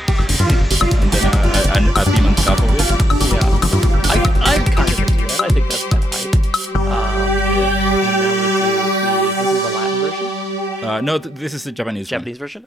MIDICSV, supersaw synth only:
0, 0, Header, 1, 2, 480
1, 0, Start_track
1, 0, Tempo, 416667
1, 93, Time_signature, 4, 2, 24, 8
1, 14178, End_track
2, 0, Start_track
2, 0, Title_t, "Supersaw synth"
2, 0, Program_c, 0, 81
2, 93, Note_on_c, 0, 67, 96
2, 266, Note_off_c, 0, 67, 0
2, 453, Note_on_c, 0, 65, 94
2, 683, Note_off_c, 0, 65, 0
2, 933, Note_on_c, 0, 65, 93
2, 1106, Note_off_c, 0, 65, 0
2, 1293, Note_on_c, 0, 67, 97
2, 1466, Note_off_c, 0, 67, 0
2, 1653, Note_on_c, 0, 65, 94
2, 1826, Note_off_c, 0, 65, 0
2, 2013, Note_on_c, 0, 65, 99
2, 2186, Note_off_c, 0, 65, 0
2, 2373, Note_on_c, 0, 62, 96
2, 2603, Note_off_c, 0, 62, 0
2, 2853, Note_on_c, 0, 62, 93
2, 3026, Note_off_c, 0, 62, 0
2, 3213, Note_on_c, 0, 65, 99
2, 3386, Note_off_c, 0, 65, 0
2, 3573, Note_on_c, 0, 62, 99
2, 3746, Note_off_c, 0, 62, 0
2, 3933, Note_on_c, 0, 67, 97
2, 4106, Note_off_c, 0, 67, 0
2, 4293, Note_on_c, 0, 65, 98
2, 4523, Note_off_c, 0, 65, 0
2, 4773, Note_on_c, 0, 65, 98
2, 4946, Note_off_c, 0, 65, 0
2, 5133, Note_on_c, 0, 67, 96
2, 5306, Note_off_c, 0, 67, 0
2, 5494, Note_on_c, 0, 65, 101
2, 5666, Note_off_c, 0, 65, 0
2, 7773, Note_on_c, 0, 67, 104
2, 12489, Note_off_c, 0, 67, 0
2, 14178, End_track
0, 0, End_of_file